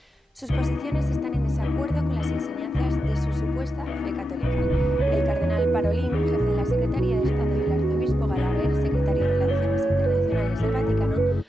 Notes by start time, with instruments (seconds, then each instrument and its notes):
0.49 fingered electric bass C#2, clean electric guitar C#3 E3 B3
0.53 clean electric guitar D#4
0.92 fingered electric bass C#2
1.34 fingered electric bass C#2
1.61 clean electric guitar C#3 E3 B3 D#4
1.90 fingered electric bass D#2
2.19 clean electric guitar C#3 E3 B3 D#4
2.74 fingered electric bass C#2, clean electric guitar C#3 E3 B3 D#4
3.02 fingered electric bass C#2, clean electric guitar E3 B3 D#4
3.86 clean electric guitar C#3 E3 B3 D#4
4.42 fingered electric bass B1, clean electric guitar C#3 E3 B3 D#4, soft synth lead B4
4.70 fingered electric bass C#2, clean electric guitar C#3 E3 B3 D#4
4.98 fingered electric bass C#2, clean electric guitar C#3 E3 B3, soft synth lead C#5
5.02 clean electric guitar D#4
5.42 fingered electric bass E2
5.58 soft synth lead B4
5.84 fingered electric bass E2, soft synth lead B4
6.10 fingered electric bass D#2, clean electric guitar C#3 E3 B3
6.14 clean electric guitar D#4, soft synth lead G#4
6.40 fingered electric bass B1
6.68 fingered electric bass B1, soft synth lead B4
6.85 soft synth lead G#4
6.96 fingered electric bass B1, soft synth lead F#4
7.22 fingered electric bass C#2, clean electric guitar C#3 B3
7.26 clean electric guitar D#4, soft synth lead G#4
7.55 soft synth lead G#4
7.67 fingered electric bass D#2
7.83 soft synth lead F#4
8.08 fingered electric bass C#2, soft synth lead G#4
8.36 fingered electric bass B1, clean electric guitar C#3 E3 B3 D#4
8.64 fingered electric bass C#2
8.92 fingered electric bass C#2, soft synth lead B4
9.19 fingered electric bass F#1, clean electric guitar E3 A3 C#4
9.47 clean electric guitar F#2 E3 A3 C#4, soft synth lead C#5
9.90 fingered electric bass F#1
10.06 soft synth lead B4
10.31 fingered electric bass A1, clean electric guitar E3 A3 C#4, soft synth lead B4
10.58 fingered electric bass A1, clean electric guitar F#2 E3 A3, soft synth lead A4
10.62 clean electric guitar C#4
10.88 fingered electric bass G#1
11.16 fingered electric bass F#1, soft synth lead B4
11.32 soft synth lead G#4